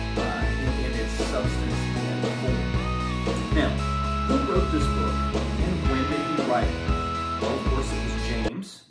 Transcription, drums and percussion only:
0.16 snare, open hi-hat
0.42 kick, open hi-hat
0.67 kick, open hi-hat
0.93 open hi-hat
1.19 snare, open hi-hat
1.44 kick, open hi-hat
1.70 open hi-hat
1.96 open hi-hat
2.22 snare, open hi-hat
2.47 kick, open hi-hat
2.74 kick, open hi-hat
3.00 open hi-hat
3.26 snare, open hi-hat
3.52 kick, open hi-hat
3.77 open hi-hat
4.04 open hi-hat
4.29 snare, open hi-hat
4.55 kick, open hi-hat
4.81 kick, open hi-hat
5.07 open hi-hat
5.34 snare, open hi-hat
5.59 kick, open hi-hat
5.85 kick, crash
6.11 open hi-hat
6.37 snare, open hi-hat
6.62 kick, open hi-hat
6.88 kick, open hi-hat
7.15 open hi-hat
7.41 snare, open hi-hat
7.66 kick, open hi-hat
7.92 open hi-hat
8.18 open hi-hat
8.44 snare, open hi-hat

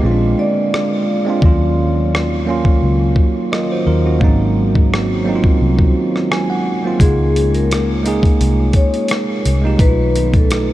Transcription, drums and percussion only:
0.74 cross-stick
1.42 kick
2.15 cross-stick
2.65 kick
3.16 kick
3.53 cross-stick
4.21 kick
4.75 kick
4.94 cross-stick
5.44 kick
5.79 kick
6.16 cross-stick
6.32 cross-stick
7.00 kick, closed hi-hat
7.36 closed hi-hat
7.54 closed hi-hat
7.71 cross-stick, closed hi-hat
8.06 closed hi-hat
8.23 kick, closed hi-hat
8.41 closed hi-hat
8.73 kick, closed hi-hat
8.94 closed hi-hat
9.08 cross-stick, closed hi-hat
9.45 closed hi-hat
9.79 kick, closed hi-hat
10.16 closed hi-hat
10.34 kick, closed hi-hat
10.51 cross-stick, closed hi-hat

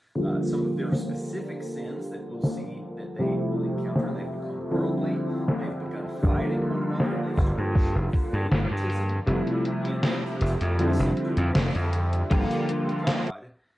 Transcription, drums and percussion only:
0.16 closed hi-hat
0.36 closed hi-hat
0.54 closed hi-hat
0.74 closed hi-hat
0.92 snare, closed hi-hat
1.30 closed hi-hat
1.50 closed hi-hat
1.68 closed hi-hat
2.06 closed hi-hat
2.25 closed hi-hat
2.44 snare, closed hi-hat
2.81 closed hi-hat
3.01 closed hi-hat
3.20 closed hi-hat
3.39 closed hi-hat
3.57 closed hi-hat
3.78 closed hi-hat
3.96 snare, closed hi-hat
4.34 closed hi-hat
4.54 closed hi-hat
4.72 closed hi-hat
5.10 closed hi-hat
5.30 closed hi-hat
5.48 snare, closed hi-hat
5.86 closed hi-hat
6.06 closed hi-hat
6.24 kick, closed hi-hat
6.44 closed hi-hat
6.62 closed hi-hat
6.82 closed hi-hat
7.00 snare, closed hi-hat
7.38 kick, closed hi-hat
7.58 closed hi-hat
7.75 kick, closed hi-hat
8.13 kick, closed hi-hat
8.34 closed hi-hat
8.52 snare, closed hi-hat
8.90 closed hi-hat
9.09 closed hi-hat
9.27 closed hi-hat
9.47 closed hi-hat
9.65 closed hi-hat
9.85 closed hi-hat
10.03 snare, closed hi-hat
10.41 closed hi-hat
10.61 closed hi-hat
10.79 closed hi-hat
11.17 closed hi-hat
11.37 closed hi-hat
11.55 snare, closed hi-hat
11.75 closed hi-hat
11.93 closed hi-hat
12.13 closed hi-hat
12.31 kick, closed hi-hat, crash
12.51 closed hi-hat
12.69 closed hi-hat
12.89 closed hi-hat
13.07 snare, closed hi-hat
13.27 closed hi-hat

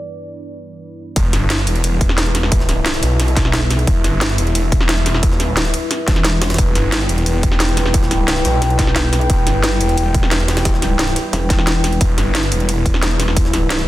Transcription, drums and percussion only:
1.16 kick, closed hi-hat, ride
1.33 snare, closed hi-hat, ride
1.50 snare, closed hi-hat, ride
1.59 snare
1.67 closed hi-hat, ride
1.75 ride
1.84 closed hi-hat, ride
2.01 kick, closed hi-hat, ride
2.09 snare
2.18 snare, closed hi-hat, ride
2.26 ride
2.35 snare, closed hi-hat, ride
2.43 snare
2.52 kick, closed hi-hat, ride
2.60 snare
2.69 snare, closed hi-hat, ride
2.86 snare, closed hi-hat, ride
2.94 snare
3.03 snare, closed hi-hat, ride
3.20 snare, closed hi-hat, ride
3.28 ride
3.37 kick, snare, closed hi-hat, ride
3.45 snare
3.53 snare, closed hi-hat, ride
3.70 snare, closed hi-hat, ride
3.79 ride
3.87 kick, closed hi-hat, ride
4.04 snare, closed hi-hat, ride
4.21 snare, closed hi-hat, ride
4.30 snare
4.38 closed hi-hat, ride
4.47 ride
4.55 closed hi-hat, ride
4.72 kick, closed hi-hat, ride
4.81 snare
4.89 snare, closed hi-hat, ride
4.98 ride
5.06 snare, closed hi-hat, ride
5.14 snare
5.23 kick, closed hi-hat, ride
5.31 snare
5.40 snare, closed hi-hat, ride
5.57 snare, closed hi-hat, ride
5.65 snare
5.74 closed hi-hat, ride
5.91 snare, closed hi-hat, ride
6.08 kick, snare, closed hi-hat, ride
6.16 snare, ride
6.25 snare, closed hi-hat, ride
6.42 snare, closed hi-hat, ride
6.50 snare, ride
6.54 snare, ride
6.58 kick, closed hi-hat, ride
6.75 snare, closed hi-hat, ride
6.92 snare, closed hi-hat, ride
7.01 snare
7.09 closed hi-hat, ride
7.18 ride
7.26 closed hi-hat, ride
7.43 kick, closed hi-hat, ride
7.52 snare
7.60 snare, closed hi-hat, ride
7.69 ride
7.77 snare, closed hi-hat, ride
7.86 snare
7.94 kick, closed hi-hat, ride
8.03 snare
8.11 snare, closed hi-hat, ride
8.28 snare, closed hi-hat, ride
8.37 snare
8.45 snare, closed hi-hat, ride
8.62 snare, closed hi-hat, ride
8.70 ride
8.79 kick, snare, closed hi-hat, ride
8.87 snare
8.96 snare, closed hi-hat, ride
9.13 snare, closed hi-hat, ride
9.21 ride
9.30 kick, closed hi-hat, ride
9.47 snare, closed hi-hat, ride
9.64 snare, closed hi-hat, ride
9.72 snare
9.81 closed hi-hat, ride
9.89 ride
9.98 closed hi-hat, ride
10.14 kick, closed hi-hat, ride
10.23 snare
10.31 snare, closed hi-hat, ride
10.40 ride
10.48 snare, closed hi-hat, ride
10.57 snare, ride
10.65 kick, snare, closed hi-hat, ride
10.74 snare
10.82 snare, closed hi-hat, ride
10.99 snare, closed hi-hat, ride
11.08 snare
11.16 snare, closed hi-hat, ride
11.33 snare, closed hi-hat, ride
11.50 kick, snare, closed hi-hat, ride
11.59 snare
11.67 snare, closed hi-hat, ride
11.84 snare, closed hi-hat, ride
11.92 ride
12.01 kick, closed hi-hat, ride
12.18 snare, closed hi-hat, ride
12.35 snare, closed hi-hat, ride
12.43 snare
12.52 closed hi-hat, ride
12.60 ride
12.69 closed hi-hat, ride
12.86 kick, closed hi-hat, ride
12.94 snare
13.03 snare, closed hi-hat, ride
13.11 ride
13.20 snare, closed hi-hat, ride
13.28 snare
13.37 kick, closed hi-hat, ride
13.45 snare
13.54 snare, closed hi-hat, ride
13.70 snare, closed hi-hat, ride
13.79 snare

